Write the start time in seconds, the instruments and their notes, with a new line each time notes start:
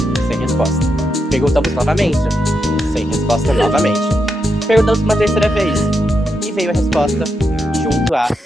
Already playing: analog synth pad D#3 A#3 C4 G4, synth arpeggio sound D#4, muted trumpet D5
0.00 fretless electric bass A#1, fm electric piano G3 A#3 C4 D#4 A#4
0.15 synth arpeggio sound C5, muted trumpet C5, finger snap, kick, shaker
0.33 closed hi-hat, low woodblock, shaker
0.47 fretless electric bass D#2, fm electric piano G3 A#3 C4 D#4 C5, synth arpeggio sound D#4, shaker
0.51 muted trumpet A#4
0.65 closed hi-hat, shaker
0.81 synth arpeggio sound C4, kick, shaker
0.98 fm electric piano G3 A#3 C4 D#4 D#5, closed hi-hat, low woodblock, shaker
1.14 synth arpeggio sound D#4, shaker
1.31 fretless electric bass A#1, closed hi-hat, shaker
1.46 fm electric piano G3 A#3 C4 D#4 A#4, synth arpeggio sound G4, kick, shaker
1.65 fretless electric bass D#2, finger snap, closed hi-hat, shaker
1.80 fretless electric bass G#1, analog synth pad G#3 D#4 A#5, synth arpeggio sound G#4, shaker
1.98 closed hi-hat, shaker
2.13 fretless electric bass G#1, fm electric piano G#3 B3 D#4 B4, muted trumpet B4, synth arpeggio sound D#5, kick, shaker
2.31 closed hi-hat, shaker
2.46 synth arpeggio sound G#4, shaker
2.63 fretless electric bass D#2, fm electric piano G#3 B3 D#4 B4, closed hi-hat, shaker
2.79 synth arpeggio sound D#4, finger snap, kick, shaker
2.97 closed hi-hat, shaker
3.11 fretless electric bass G#1, fm electric piano G#3 B3 D#4 A#4 B4, synth arpeggio sound G#4, shaker
3.30 closed hi-hat, shaker
3.45 synth arpeggio sound A#4, muted trumpet D#5, kick, shaker
3.61 fm electric piano G#3 A#3 B3 D#4 D#5, shaker
3.78 fretless electric bass G#2, synth arpeggio sound G#4, shaker
3.95 closed hi-hat, low woodblock, shaker
4.09 fm electric piano G#3 A#3 B3 D#4 A#4, synth arpeggio sound D#5, kick, shaker
4.28 finger snap, closed hi-hat, shaker
4.44 fretless electric bass G#1, synth arpeggio sound G#4, shaker
4.62 closed hi-hat, low woodblock, shaker
4.75 fretless electric bass G#1, fm electric piano G#3 A#3 B3 D#4 A#4, synth arpeggio sound D#4, kick, shaker
4.79 muted trumpet D5
4.94 closed hi-hat, shaker
5.10 synth arpeggio sound G#4, muted trumpet D#5, shaker
5.25 fretless electric bass D#2, fm electric piano G#3 A#3 B3 D#4 A#4, closed hi-hat, shaker
5.43 synth arpeggio sound A#4, finger snap, kick, shaker
5.60 closed hi-hat, low woodblock, shaker
5.74 fretless electric bass G#1, fm electric piano G#3 B3 D#4 A#4 B4, synth arpeggio sound G#4, shaker
5.93 closed hi-hat, shaker
6.09 synth arpeggio sound D#5, kick, shaker
6.23 fm electric piano G#3 A#3 B3 D#4 D#5, closed hi-hat, low woodblock, shaker
6.42 synth arpeggio sound G#4, shaker
6.60 closed hi-hat, shaker
6.72 fm electric piano G#3 A#3 B3 D#4 A#4, synth arpeggio sound D#4, kick, shaker
6.90 fretless electric bass D#2, fm electric piano G#3 A#3 B3 D#4 G#4, finger snap, closed hi-hat, shaker
7.07 fretless electric bass D#2, synth arpeggio sound G#4, shaker
7.26 closed hi-hat, shaker
7.38 fretless electric bass D#2, analog synth pad D#3 A#3 C4 G4, fm electric piano G3 A#3 C4 D#4 A#4, synth arpeggio sound G4, muted trumpet G5, kick, shaker
7.59 closed hi-hat, shaker
7.74 synth arpeggio sound D#4, high conga, shaker
7.89 fretless electric bass A#1, fm electric piano G3 A#3 C4 D#4 A#4, closed hi-hat, shaker